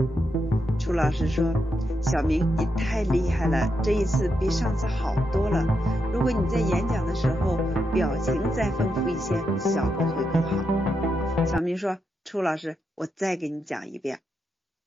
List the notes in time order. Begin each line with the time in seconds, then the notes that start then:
Already playing: A1 E3 A3 G4 C5
0.17 E2
0.34 E3
0.51 A2
0.69 A2
1.03 C3
1.20 E2
1.38 E3
1.55 A2
1.72 A2
2.07 C3
2.24 E2
2.41 E3
2.58 A2
2.76 A2
3.10 C3
3.27 E2
3.45 E3
3.62 A2
3.79 A2
4.13 C3
4.31 E2
4.48 E3
4.65 A2
4.83 A2
5.17 C3
5.34 E2
5.51 E3
5.69 A2
5.86 A2
6.20 C3
6.38 E2
6.55 E3
6.72 A2
6.89 A2
7.24 C3
7.41 E2
7.58 E3
7.76 A2
7.93 A2
8.27 C3
8.45 A2
8.62 C2
8.79 A2
8.96 C3
9.31 A2
9.48 C2 G2 E3 C4 B4
9.65 G3
9.82 C2
10.00 E3
10.34 E3
10.51 G2
10.69 G3
10.86 C2
11.03 E3
11.38 E3
11.55 G2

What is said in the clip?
初老师说：“小明，你太厉害了，这一次比上次好多了。如果你在演讲的时候表情再丰富一些，效果会更好。”小明说：“楚老师，我再给你讲一遍。”